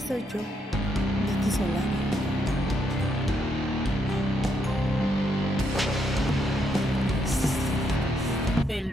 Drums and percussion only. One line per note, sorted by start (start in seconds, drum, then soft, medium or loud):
0.38 crash medium
0.73 kick loud
0.96 kick loud
0.96 crash medium
1.54 kick loud
1.54 crash medium
2.12 snare loud
2.12 crash medium
2.47 kick loud
2.70 kick loud
2.70 crash medium
2.89 snare soft
3.28 kick loud
3.28 crash medium
3.86 kick loud
3.86 crash medium
4.44 kick loud
4.44 snare loud
4.44 crash medium
5.59 kick loud
5.59 crash loud
5.59 crash medium
6.17 kick loud
6.17 crash medium
6.74 snare loud
6.74 crash medium
7.09 kick loud
7.32 kick loud
7.32 crash medium
7.51 snare soft
7.89 kick loud
7.89 crash medium
8.47 kick loud
8.47 crash medium